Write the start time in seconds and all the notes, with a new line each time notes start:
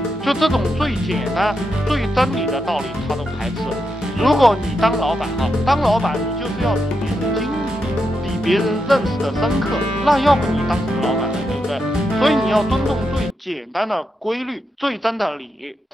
Already playing: A1 E3 E4 E5
0.04 cowbell, high conga, maracas
0.19 G3 G4 G5, high conga, maracas
0.34 E3 E4 E5, cowbell, high conga, short guiro, maracas
0.50 F1 C4 C5 C6, cowbell, high conga, low conga, short guiro, maracas
0.65 cowbell, high conga, low conga, long guiro, maracas
0.80 F4 F5 F6, high conga, maracas
0.95 A1, cowbell, high conga, short guiro, maracas
1.11 A3 A4 A5, cowbell, high conga, short guiro, maracas
1.26 E3 E4 E5, cowbell, high conga, long guiro, maracas
1.42 maracas
1.57 G3 G4 G5, cowbell, high conga, short guiro, maracas
1.71 G1 D3 D4 D5, high conga, short guiro, maracas
1.87 cowbell, high conga, long guiro, maracas
2.03 G3 G4 G5, high conga, maracas
2.17 A1, cowbell, high conga, short guiro, maracas
2.33 E3 E4 E5, cowbell, short guiro, maracas
2.48 cowbell, high conga, long guiro, maracas
2.64 G3 G4 G5, high conga, maracas
2.79 E3 E4 E5, cowbell, high conga, short guiro, maracas
2.94 F1 C4 C5 C6, cowbell, high conga, low conga, short guiro, maracas
3.10 cowbell, high conga, long guiro, maracas
3.26 F4 F5 F6, high conga, maracas
3.40 A1, cowbell, high conga, short guiro, maracas
3.56 A3 A4 A5, cowbell, high conga, short guiro, maracas
3.71 E3 E4 E5, cowbell, high conga, long guiro, maracas
3.87 high conga, maracas
4.02 G3 G4 G5, cowbell, high conga, short guiro, maracas
4.16 G1 D3 D4 D5, high conga, short guiro, maracas
4.32 cowbell, high conga, long guiro, maracas
4.47 G3 G4 G5, high conga, maracas
4.62 A1, cowbell, high conga, short guiro, maracas
4.78 E3 E4 E5, cowbell, short guiro, maracas
4.93 cowbell, high conga, long guiro, maracas
5.09 G3 G4 G5, high conga, maracas
5.23 E3 E4 E5, cowbell, high conga, short guiro, maracas
5.38 F1 C4 C5 C6, cowbell, high conga, low conga, short guiro, maracas
5.54 cowbell, high conga, low conga, long guiro, maracas
5.69 F4 F5 F6, high conga, maracas
5.84 A1, cowbell, high conga, short guiro, maracas
6.00 A3 A4 A5, cowbell, high conga, short guiro, maracas
6.15 E3 E4 E5, cowbell, high conga, maracas
6.30 high conga, maracas
6.45 G3 G4 G5, cowbell, high conga, short guiro, maracas
6.60 G1 D3 D4 D5, high conga, short guiro, maracas
6.76 cowbell, high conga, maracas
6.90 G3 G4 G5, high bongo, high conga, maracas
7.01 high bongo
7.06 A1, cowbell, high conga, short guiro, maracas
7.11 low bongo
7.21 C3 E3 A3 E4 E5, cowbell, low bongo, short guiro, maracas
7.36 cowbell, high conga, long guiro, maracas
7.52 G3 G4 G5, high conga, maracas
7.67 cowbell, high conga, short guiro, maracas
7.82 F1 G3 C4 C5 C6, cowbell, high conga, low conga, short guiro, maracas
7.97 A2 C3 F3 A3 A4 A5, cowbell, high conga, long guiro, maracas
8.13 C4 C5 C6, high conga, maracas
8.28 A1, cowbell, high conga, short guiro, maracas
8.43 C3 E3 G3 G4 G5, cowbell, high conga, short guiro, maracas
8.59 E3 E4 E5, cowbell, high conga, long guiro, maracas
8.74 G2 C3 E3, high conga, maracas
8.89 G3 G4 G5, cowbell, high conga, short guiro, maracas
9.04 G1 G2 B2 D3 B3 B4 B5, high conga, short guiro, maracas
9.20 cowbell, high conga, long guiro, maracas
9.34 G1 D3 D4 D5, high conga, maracas
9.50 A1 G3 G4 G5, cowbell, high conga, short guiro, maracas
9.65 C3 E3 G3 E4 E5 E6, cowbell, short guiro, maracas
9.81 cowbell, high conga, long guiro, maracas
9.95 G3 G4 G5, high conga, maracas
10.12 cowbell, high conga, short guiro, maracas
10.26 F1 A2 C3 F3 C4 C5 C6, cowbell, high conga, low conga, short guiro, maracas
10.41 A3 A4 A5, cowbell, high conga, low conga, maracas
10.57 A2 C3 F3 C4 C5 C6, high conga, maracas
10.72 A1, cowbell, high conga, short guiro, maracas
10.87 E3 G3 C4 G4 G5, cowbell, high conga, short guiro, maracas
11.02 E3 E4 E5, cowbell, high conga, long guiro, maracas
11.18 high conga, maracas
11.33 G3 G4 G5, cowbell, high conga, short guiro, maracas
11.48 G1 B3 B4 B5, high conga, short guiro, maracas
11.64 cowbell, high conga, long guiro, maracas
11.79 D3 D4 D5, high conga, maracas
11.94 A1 G3 G4 G5, cowbell, high conga, short guiro, maracas
12.10 C3 E3 A3 E4 E5 E6, cowbell, short guiro, maracas
12.25 cowbell, high conga, long guiro, maracas
12.40 G3 G4 G5, high conga, maracas
12.55 cowbell, high conga, short guiro, maracas
12.70 F1 G3 C4 C5 C6, cowbell, high conga, low conga, short guiro, maracas
12.86 A2 C3 F3 A3 A4 A5, cowbell, high conga, low conga, long guiro, maracas
13.01 C4 C5 C6, high conga, maracas
13.16 A1, cowbell, high conga, short guiro, maracas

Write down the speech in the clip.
就这种最简单、最真理的道理，他都排斥。如果你当老板哈，当老板你就是要比别人精明，比别人认识的深刻，那要不你当什么老板了，对不对？所以你要尊重最简单的规律、最真的理。